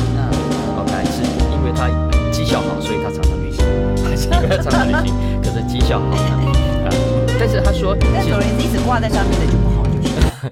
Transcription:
Already playing: A#1 D#3 D#4 G4 A#4
0.28 D2 D#4 G4 G#4
0.32 snare
0.38 A#4
0.51 snare
0.67 D5 G5
0.85 C5 F5, snare
1.03 D2, snare
1.22 A#4 D#5, snare
1.37 D#2 D#3 G3 A#3 D#4 A#4, kick, closed hi-hat
1.76 D#5, closed hi-hat
2.12 A#1 D5, kick, closed hi-hat
2.48 D2 G3 A#3 D4 D#4 G4 A#4, snare, closed hi-hat
2.85 A#4, closed hi-hat
3.23 F#1, kick, closed hi-hat
3.58 G1 G2 G3 B3 D4 F4 B4, kick, closed hi-hat
3.97 closed hi-hat
4.33 F1, kick, closed hi-hat
4.69 G1 G3 B3 D4 F4, closed hi-hat
4.73 D5, snare
5.07 B5, closed hi-hat
5.44 B1 G5, closed hi-hat
5.79 C2 C3 G3 A#3 C4 D#4 A4, kick, closed hi-hat
5.89 A#4
6.18 D#5, closed hi-hat
6.47 C#5
6.54 G1 D5, kick, closed hi-hat
6.90 A#1 G3 A#3 C4 D#4 F#4 C5, snare, closed hi-hat
7.00 G4
7.28 C5, closed hi-hat
7.65 A1, kick, closed hi-hat
7.84 A#4
8.00 A#1 A#2 G#3 A#3 D4 F4 D5, kick, snare
8.04 A#4
8.40 snare
8.59 snare
8.75 F1, snare
9.10 G#1 G#3 A#3 D4 F4 A#4, snare
9.32 snare
9.48 mid tom
9.85 D2, floor tom
10.05 snare
10.20 D#2 D#3 A#3 D#4 G4 C5, kick, crash

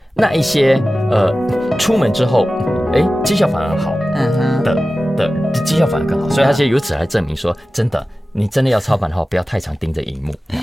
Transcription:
0.18 G#1 F#3 D#5
0.38 G#3 B4
0.67 C#5
0.76 G#2
0.86 D#5
0.95 F#4
1.15 D#4 B4
1.33 B3
1.52 G#3 B4
1.71 G#1 F#3 D#5
1.90 G#3 B4
2.20 C#5
2.38 D#5
2.49 F#4
2.67 D#2 D#4 B4
2.86 B3 G#4
3.06 G#3
3.24 D#1 D#3 D#5
3.43 G3 B4
3.63 G1
3.72 D#1 C#5
3.82 C#1
3.91 D#5
4.01 D#5
4.19 D#4 A#4
4.40 A#3
4.58 G3 A#4
4.77 D#1 D#3 D#5
4.97 G3 B4
5.25 C#5
5.44 D#5
5.54 D#5
5.72 D#1 D#4 A#4
5.92 A#3 G4
6.11 G3
6.30 G#1 F#3 G#3 B3 D#4 G#4

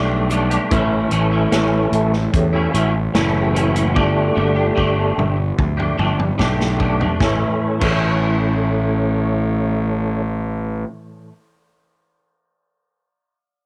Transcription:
Already playing: B1 G3 A3 D4 G4
0.30 G3 A3 D4 G4, closed hi-hat, shaker
0.50 A3 D4 G4, closed hi-hat, shaker
0.70 A1 A2 E3 A3 C#4 E4, kick, closed hi-hat
1.10 A1 E3 A3 C#4 E4, closed hi-hat
1.31 A3 C#4 E4
1.51 A1 A2 E3 A3 C#4 E4, snare, closed hi-hat
1.92 A1 A4, closed hi-hat
2.13 muted clean electric guitar stroke, snare
2.33 E2 E3 A3 C#4 G4, kick, closed hi-hat
2.53 A3 C#4 E4
2.69 F4
2.73 A1 E3 A3 C#4 E4 F#4, closed hi-hat
2.94 muted clean electric guitar stroke
3.14 F#1 A2 E3 A3 C#4 E4 A4, snare, closed hi-hat
3.42 G4
3.54 E3 A3 C#4 E4, closed hi-hat
3.70 E4 F#4
3.76 A3 C#4, closed hi-hat
3.94 G1 G3 A3 D4 E4 G4, kick, high tom
4.24 F#4
4.35 G1 G3 A3 D4 G4, high tom
4.52 G4
4.56 A3 D4
4.75 G1 G3 A3 D4 G4, kick
5.05 A4
5.18 G1, mid tom
5.37 muted clean electric guitar stroke
5.58 D2, kick, mid tom
5.77 A3 D4 G4, mid tom
5.98 G1 G3 A3 D4 G4, mid tom
6.19 muted clean electric guitar stroke, mid tom
6.38 B1 G3 A3 D4 G4, kick, snare
6.60 snare
6.79 G3 A3 D4 G4, kick
7.00 A3 D4 G4, floor tom
7.19 A1 A2 E3 A3 C#4 E4 A4 C#5, kick, snare
7.80 A1 A2 E3 A3 C#4, kick, crash
7.84 E4

